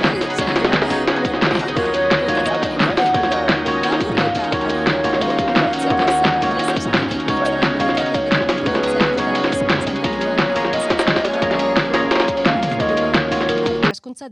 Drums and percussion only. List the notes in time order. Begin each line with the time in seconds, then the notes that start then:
0.04 snare, closed hi-hat, ride
0.13 kick
0.21 snare, open hi-hat, ride, shaker
0.30 closed hi-hat, ride, shaker
0.38 kick, closed hi-hat, ride
0.47 snare, closed hi-hat
0.56 snare, closed hi-hat, ride, shaker
0.64 snare, ride
0.73 snare, closed hi-hat, ride
0.82 snare, ride
0.90 open hi-hat, ride, shaker
1.07 snare, closed hi-hat, ride
1.16 closed hi-hat
1.25 kick, closed hi-hat, ride, shaker
1.34 snare
1.42 snare, closed hi-hat, ride, shaker
1.46 snare, ride
1.51 kick, snare, ride
1.55 snare, ride
1.59 open hi-hat, shaker
1.68 closed hi-hat, ride, shaker
1.76 kick, closed hi-hat, ride
1.85 closed hi-hat
1.94 closed hi-hat, ride, shaker
2.11 snare, closed hi-hat, ride
2.28 open hi-hat, ride, shaker
2.37 snare
2.46 closed hi-hat, ride
2.54 closed hi-hat
2.63 kick, closed hi-hat, ride, shaker
2.80 snare, closed hi-hat, ride
2.89 kick, snare
2.97 snare, open hi-hat, ride, shaker
3.06 closed hi-hat, shaker
3.14 kick, closed hi-hat, ride
3.23 snare, closed hi-hat
3.32 closed hi-hat, open hi-hat, shaker
3.49 snare, closed hi-hat, ride
3.58 ride
3.66 open hi-hat, ride, shaker
3.83 closed hi-hat, ride
3.92 snare, closed hi-hat
4.01 kick, closed hi-hat, ride, shaker
4.18 snare, closed hi-hat, ride
4.27 kick, snare
4.35 open hi-hat, ride, shaker
4.44 closed hi-hat, shaker
4.52 kick, closed hi-hat, ride
4.61 closed hi-hat
4.69 closed hi-hat, ride, shaker
4.87 snare, closed hi-hat, ride
5.04 open hi-hat, ride, shaker
5.13 snare
5.21 closed hi-hat, ride
5.30 closed hi-hat
5.39 kick, closed hi-hat, ride, shaker
5.48 snare
5.56 snare, closed hi-hat, ride
5.65 kick
5.73 open hi-hat, ride, shaker
5.82 closed hi-hat, shaker
5.90 kick, closed hi-hat, ride
5.99 snare, closed hi-hat
6.08 snare, closed hi-hat, ride, shaker
6.25 snare, closed hi-hat, ride
6.34 ride
6.42 open hi-hat, ride, shaker
6.51 shaker
6.59 closed hi-hat, ride
6.68 snare, closed hi-hat
6.76 kick, closed hi-hat, ride, shaker
6.94 snare, closed hi-hat, ride, shaker
7.03 kick, snare
7.11 open hi-hat, ride, shaker
7.20 closed hi-hat, shaker
7.28 kick, closed hi-hat, ride
7.37 closed hi-hat
7.45 closed hi-hat, ride, shaker
7.63 snare, closed hi-hat, ride
7.80 open hi-hat, ride, shaker
7.89 snare
7.97 closed hi-hat, ride
8.06 closed hi-hat
8.14 kick, closed hi-hat, ride, shaker
8.32 snare, closed hi-hat, ride
8.40 kick, snare
8.49 snare, open hi-hat, ride, shaker
8.58 closed hi-hat, shaker
8.66 kick, closed hi-hat, ride
8.75 snare, closed hi-hat
8.83 closed hi-hat, open hi-hat, shaker
9.00 snare, closed hi-hat, ride
9.10 ride
9.18 open hi-hat, ride, shaker
9.35 closed hi-hat, ride
9.44 snare, closed hi-hat
9.52 kick, closed hi-hat, ride, shaker
9.70 snare, closed hi-hat, ride
9.78 kick, snare
9.87 open hi-hat, ride, shaker
9.96 closed hi-hat, shaker
10.04 kick, closed hi-hat, ride
10.13 closed hi-hat
10.21 closed hi-hat, ride, shaker
10.38 snare, closed hi-hat, ride
10.56 open hi-hat, ride, shaker
10.65 snare
10.73 closed hi-hat, ride
10.82 closed hi-hat
10.90 kick, snare, closed hi-hat, ride, shaker
10.99 snare, ride
11.07 snare, closed hi-hat, ride
11.16 kick, snare, ride
11.25 snare, open hi-hat, ride, shaker
11.34 closed hi-hat, ride, shaker
11.42 kick, closed hi-hat, ride
11.51 snare, closed hi-hat
11.59 closed hi-hat, open hi-hat, shaker
11.76 snare, closed hi-hat, ride
11.85 ride
11.94 snare, open hi-hat, ride, shaker
12.11 snare, closed hi-hat, ride
12.15 snare, ride
12.20 snare, closed hi-hat, ride
12.28 kick, closed hi-hat, shaker
12.37 ride
12.45 snare, closed hi-hat, ride, shaker
12.54 kick, high tom
12.63 open hi-hat, mid tom, ride, shaker
12.71 closed hi-hat, mid tom, shaker
12.80 kick, closed hi-hat, ride
12.89 closed hi-hat
12.97 closed hi-hat, ride, shaker
13.14 snare, closed hi-hat, ride
13.32 open hi-hat, ride, shaker
13.40 snare, shaker
13.49 closed hi-hat, ride
13.58 closed hi-hat
13.66 kick, closed hi-hat, ride, shaker
13.83 snare, closed hi-hat, ride, shaker